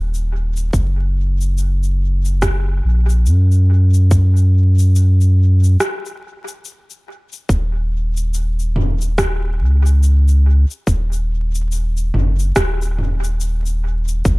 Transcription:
Already playing: sub bass D#1
0.14 shaker
0.57 shaker
0.73 sub bass F#1, kick, shaker
1.41 shaker
1.58 shaker
1.83 shaker
2.25 shaker
2.42 kick, cross-stick, shaker
2.84 sub bass A#1
3.10 shaker
3.26 sub bass F#2, shaker
3.52 shaker
3.94 shaker
4.11 kick, shaker
4.37 shaker
4.79 shaker
4.96 shaker
5.21 shaker
5.64 shaker
5.80 cross-stick, shaker
6.06 shaker
6.48 shaker
6.65 shaker
6.90 shaker
7.33 shaker
7.49 sub bass D#1, kick, shaker
8.17 shaker
8.34 shaker
8.59 shaker
8.76 mid tom
9.01 shaker
9.18 kick, cross-stick, shaker
9.60 sub bass C#2
9.86 shaker
10.03 shaker
10.28 shaker
10.71 shaker
10.87 sub bass D#1, kick, shaker
11.13 shaker
11.55 shaker
11.72 shaker
11.97 shaker
12.14 sub bass F#1, mid tom
12.39 shaker
12.56 sub bass D#1, kick, cross-stick, shaker
12.82 shaker
12.99 mid tom
13.24 shaker
13.40 shaker
13.66 shaker
14.08 shaker
14.25 sub bass F#1, kick, shaker

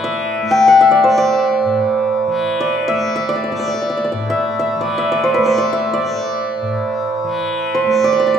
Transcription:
Already playing: tanpura A2 E3 A3, santur C5 D5
0.04 santur E5
0.42 tanpura A3
0.51 santur G5
0.68 santur F#5
0.81 santur E5
0.91 santur D5
1.03 tanpura A3, santur C5
1.18 santur D5
1.65 tanpura A2
2.27 tanpura E3
2.60 santur D5
2.88 tanpura A3, santur E5
3.16 santur E5
3.29 santur D5
3.36 santur D5
3.44 santur D5
3.51 tanpura A3, santur D5
3.60 santur D5
3.67 santur D5
3.74 santur D5
3.82 santur D5
3.90 santur D5
3.97 santur D5
4.05 santur D5
4.12 tanpura A2, santur D5
4.30 santur E5
4.59 santur E5
4.76 tanpura E3
4.81 santur D5
4.98 santur E5
5.12 santur D5
5.24 santur C5
5.34 tanpura A3, santur B4
5.46 santur C5
5.58 santur D5
5.73 santur E5
5.94 santur D5
5.99 tanpura A3
6.62 tanpura A2
7.24 tanpura E3
7.75 santur C5
7.86 tanpura A3
8.04 santur D5
8.13 santur D5
8.20 santur D5
8.27 santur D5
8.34 santur D5

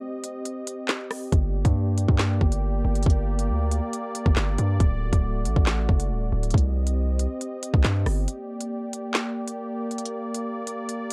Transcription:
Already playing: analog synth pad C4 G4 D#5
0.24 closed hi-hat
0.45 closed hi-hat
0.67 closed hi-hat
0.89 snare, clap, closed hi-hat
1.11 cross-stick, open hi-hat
1.32 808-style bass G1, analog synth pad A#3 D5, kick, closed hi-hat
1.65 808-style bass G2, kick, closed hi-hat
1.98 closed hi-hat
2.08 808-style bass G2, kick
2.19 snare, clap, closed hi-hat
2.41 808-style bass G1, kick
2.52 closed hi-hat
2.85 808-style bass G1
2.95 closed hi-hat
3.03 808-style bass G1, kick, closed hi-hat
3.10 closed hi-hat
3.39 closed hi-hat
3.50 808-style bass D2
3.71 closed hi-hat
3.93 closed hi-hat
4.15 closed hi-hat
4.26 808-style bass G1, kick
4.36 808-style bass G1, snare, clap, closed hi-hat
4.58 808-style bass G2, closed hi-hat
4.80 808-style bass D1, analog synth pad A3 F#4, kick, closed hi-hat
5.13 808-style bass D1, kick, closed hi-hat
5.45 808-style bass A1, closed hi-hat
5.56 808-style bass A1, kick
5.67 snare, clap, closed hi-hat
5.89 808-style bass F#1, kick
6.00 closed hi-hat
6.11 808-style bass D#1
6.32 808-style bass D1
6.43 closed hi-hat
6.51 808-style bass C2, analog synth pad C4 G4 D#5, kick, closed hi-hat
6.58 closed hi-hat
6.87 closed hi-hat
7.19 closed hi-hat
7.41 closed hi-hat
7.63 closed hi-hat
7.74 808-style bass C2, kick
7.84 808-style bass G2, snare, clap, closed hi-hat
8.06 808-style bass G1, cross-stick, open hi-hat
8.28 analog synth pad A#3 D5, closed hi-hat
8.61 closed hi-hat
8.93 closed hi-hat
9.14 snare, clap, closed hi-hat
9.48 closed hi-hat
9.91 closed hi-hat
9.98 closed hi-hat
10.05 closed hi-hat
10.34 closed hi-hat
10.67 closed hi-hat
10.89 closed hi-hat

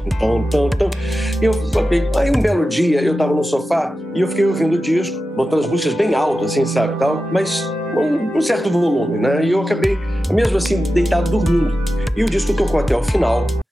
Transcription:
Already playing: 808-style bass E1, kora G3 E4
0.11 808-style bass C2, analog synth pad E3 A3 G4 C5, kora A3 C5, kick, closed hi-hat
0.52 closed hi-hat
0.72 808-style bass C2, kick, cross-stick, closed hi-hat
0.92 finger snap, closed hi-hat
1.12 closed hi-hat
1.33 closed hi-hat
1.53 closed hi-hat
1.73 808-style bass G1, analog synth pad F3 D4, kora G3 F4, closed hi-hat
2.14 closed hi-hat
2.34 808-style bass G2, kick, cross-stick, closed hi-hat
2.41 closed hi-hat
2.47 closed hi-hat
3.35 analog synth pad G3 C4 A4 B4
4.97 analog synth pad E3 D4 G4 B4
6.60 analog synth pad A3 C5
8.22 analog synth pad F3 D4
9.83 808-style bass A1, kora G3 C4 B4, analog synth pad G3 C4 A4 B4, kick, closed hi-hat
10.25 808-style bass A2, closed hi-hat
10.35 808-style bass A1
10.45 808-style bass A1, kick, cross-stick, closed hi-hat
10.65 finger snap, closed hi-hat
10.85 closed hi-hat
11.06 closed hi-hat
11.26 closed hi-hat
11.46 808-style bass E1, analog synth pad E3 D4 G4, kora E4 D5, closed hi-hat
11.87 closed hi-hat
12.07 808-style bass E1, kick, cross-stick, closed hi-hat
12.27 finger snap, closed hi-hat
12.47 closed hi-hat
12.58 cross-stick
12.68 closed hi-hat
12.88 808-style bass E1, kick, closed hi-hat
13.08 808-style bass C2, kora A3 C5, analog synth pad A3 G4 C5, kick, closed hi-hat
13.49 closed hi-hat

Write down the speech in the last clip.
tam tam tam. E eu aí um belo dia eu estava no sofá e eu fiquei ouvindo o disco, botando as músicas bem alto assim, sabe, tal, mas um, um certo volume, né? E eu acabei mesmo assim deitado dormindo. E o disco tocou até o final.